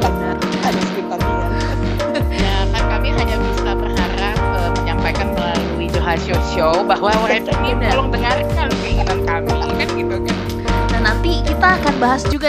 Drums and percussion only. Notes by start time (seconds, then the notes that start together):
0.02 kick, closed hi-hat, darbuka tek
0.24 darbuka tek
0.42 snare, closed hi-hat, darbuka tek
0.52 snare, closed hi-hat
0.63 snare, closed hi-hat, darbuka tek
0.72 snare, closed hi-hat
0.81 snare, closed hi-hat, darbuka tek
1.02 darbuka tek
1.21 kick, closed hi-hat, darbuka tek
1.42 darbuka tek
1.61 closed hi-hat, darbuka tek
1.82 snare, darbuka tek
2.00 closed hi-hat, darbuka tek
2.21 kick, darbuka tek
2.38 snare, open hi-hat, darbuka tek
2.62 darbuka tek
2.78 closed hi-hat, darbuka tek
3.01 darbuka tek
3.18 kick, closed hi-hat, darbuka tek
3.40 snare, darbuka tek
3.57 closed hi-hat, darbuka tek
3.79 darbuka tek
3.97 snare, closed hi-hat, darbuka tek
4.18 closed hi-hat, darbuka tek
4.36 kick, closed hi-hat, darbuka tek
4.57 darbuka tek
4.75 closed hi-hat, darbuka tek
4.97 snare, darbuka tek
5.15 closed hi-hat, darbuka tek
5.36 snare, darbuka tek
5.55 snare, closed hi-hat, darbuka tek
5.76 darbuka tek
5.94 kick, closed hi-hat, darbuka tek
6.15 snare, darbuka tek
6.34 kick, closed hi-hat, darbuka tek
6.55 darbuka tek
6.74 closed hi-hat, darbuka tek
6.95 darbuka tek
7.13 snare, closed hi-hat, darbuka tek
7.35 darbuka tek
7.52 kick, closed hi-hat, darbuka tek
7.74 darbuka tek
7.91 closed hi-hat, darbuka tek
8.13 snare, darbuka tek
8.30 closed hi-hat, darbuka tek
8.52 kick, darbuka tek
8.71 snare, open hi-hat, darbuka tek
8.92 darbuka tek
9.10 closed hi-hat, darbuka tek
9.31 darbuka tek
9.49 kick, closed hi-hat, darbuka tek
9.70 snare, darbuka tek
9.89 closed hi-hat, darbuka tek
10.10 darbuka tek
10.28 snare, closed hi-hat, darbuka tek
10.49 closed hi-hat, darbuka tek
10.68 snare, closed hi-hat, darbuka tek
10.89 snare, closed hi-hat, darbuka tek
11.07 closed hi-hat, darbuka tek
11.29 darbuka tek
11.47 closed hi-hat, darbuka tek
11.68 snare, darbuka tek
11.86 snare, closed hi-hat, darbuka tek
12.07 darbuka tek
12.25 kick, closed hi-hat, darbuka tek